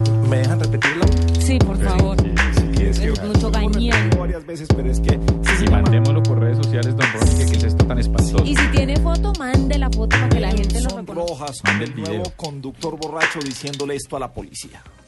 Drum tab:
HH |x-----------------------x-----------x-----------x-----------x--x--x--x--x---x---x---x-----------|x-----------------------x-----------x-----------x-----------x-----------x-----------x-----------|x-----------o-----------x-----------x-----------x-----------x-----------------------------------|x-----------------------x-----------x-----------x-----------x-----------x-----------x-----------|
CP |------------------------------------------------x-----------------------------------------------|------------------------------------------------x-----------------------------------------------|------------------------------------------------x-----------------------------------------------|------------------------------------------------x-----------------------------------------------|
BD |------------------------------------------------------------o-----------------------------------|o-----------------------o-----------o-----------------------o-----------------------------------|------------o-----------------------------------------------o-----------------------------------|o-----------------------o-----------o-----------------------o-----------------------------------|

HH |x-----------------------x-----------x-----------x-----------x--x--x--x--x---x---x---x-----------|x-----------------------x-----------x-----------x-----------x-----------x-----------x-----------|x-----------o-----------x-----------x-----------x-----------x-----------x---x---x---x-----------|x-----------------------x-----------x-----------x-----------x-----------x-----------x-----------|
CP |------------------------------------------------x-----------------------------------------------|------------------------------------------------x-----------------------------------------------|------------------------------------------------x-----------------------------------------------|------------------------------------------------x-----------------------------------------------|
BD |------------------------------------------------------------o-----------------------------------|o-----------------------o-----------o-----------------------o-----------------------------------|------------o-----------------------------------------------o-----------------------------------|------------------------------------------------------------------------------------------------|

HH |x-----------------------x-----------x-----------x-----------x--x--x--x--x---x---x---x-----------|
CP |------------------------------------------------x-----------------------------------------------|
BD |------------------------------------------------------------------------------------------------|